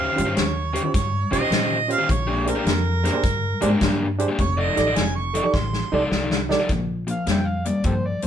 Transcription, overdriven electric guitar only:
Already playing: C#4 G4 C5
0.00 D#3
0.25 D#3 C#4 G4 C5
0.73 D#3 C#4 G4 C5
0.84 muted overdriven electric guitar stroke
1.31 D#3 C#4 G4 C5
1.41 D#3 C#4 G4 C5
1.50 D#3 C#4 G4 C5
1.98 D#3 C#4 G4 C5
2.27 A#2 G#3 D4 G4
2.55 A#2 G#3 D4 G4
3.04 A#2 G#3 D4 G4
3.13 muted overdriven electric guitar stroke
3.61 A#2 G#3 D4 G4
3.70 A#2 G#3 D4 G4
3.80 A#2 G#3 D4 G4
4.28 A#2 G#3 D4 G4
4.57 F3 D#4 A4 D5
4.87 F3 D#4 A4 D5
5.34 F3 D#4 A4 D5
5.45 muted overdriven electric guitar stroke
5.93 F3 D#4 A4 D5
6.02 F3 D#4 A4 D5
6.12 F3 D#4 A4 D5
6.60 F3 D#4 A4 D5
6.69 A#2 F3
7.07 A#2 F3
7.27 A#2 G3
7.66 A#2 G3
7.85 A#2 F3
8.23 A#2

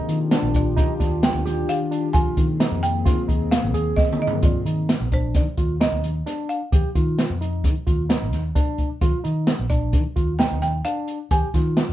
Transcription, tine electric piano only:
Already playing: D#4
0.31 D4
0.77 D#4
1.00 D4
1.46 G4
1.91 D4
2.14 F4
2.60 D#4
3.06 F4
3.28 D#4
3.74 G#4
4.19 D#4
4.43 F4
4.66 D#4
5.12 D4
5.58 F4
5.81 D#4
6.26 D4
6.72 G4
6.95 F4
7.41 D#4
7.87 F4
8.09 D#4
8.55 D4
9.01 F4
9.24 D#4
9.70 D4
10.16 F4
10.39 D#4
10.85 D4
11.31 G4
11.55 F4

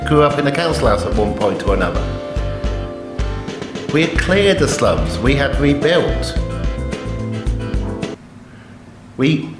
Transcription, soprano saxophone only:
Already playing: F5
0.57 D5
0.86 C5
1.95 D5
4.72 D5
4.99 C5
5.27 D5
5.82 E5
6.38 C5
6.58 D5
6.65 C5

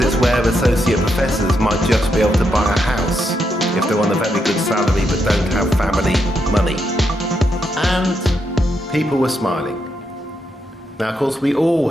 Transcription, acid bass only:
0.02 F4
0.23 F3
0.34 E3
0.44 F3
0.55 F3
0.65 F3
0.76 F3
0.86 E3
1.07 F3
1.18 F#3
1.29 F4
1.50 F3
1.60 E3
1.71 F3
1.81 F3
1.92 F3
2.03 F3
2.13 E3
2.34 F3
2.45 F#3
2.55 F4
2.76 F3
2.87 E3
2.98 F3
3.08 F3
3.19 F3
3.29 F3
3.40 E3
3.61 F3
3.72 F#3
3.82 F4
4.03 F3
4.14 E3
4.35 F#3
4.46 F4
4.56 E3
4.67 F4
4.77 F4
4.88 F3
4.98 F3
5.09 E3
5.30 F3
5.41 F#3
5.51 F4
5.72 F3
5.83 E3
5.93 F3
6.04 F3
6.15 F3
6.25 F3
6.36 E3
6.57 F3
6.67 F#3
6.78 F4
6.99 F3
7.10 E3
7.20 F3
7.31 F3
7.41 F3
7.52 F3
7.62 E3
7.84 F3
7.94 F#3
8.05 F4
8.26 F3
8.57 F3

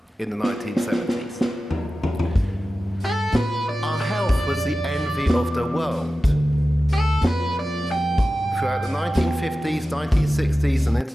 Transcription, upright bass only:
2.36 G2
3.33 A2
4.29 F2
5.26 E2
6.24 D2
7.21 F2
8.18 G2
9.15 E2
10.12 D2

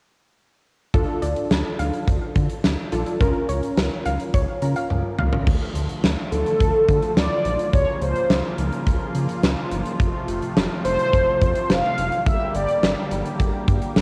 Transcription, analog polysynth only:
6.32 A4
7.17 D5
7.74 C#5
8.02 C5
10.85 C5
11.70 F5
12.27 E5
12.55 D5

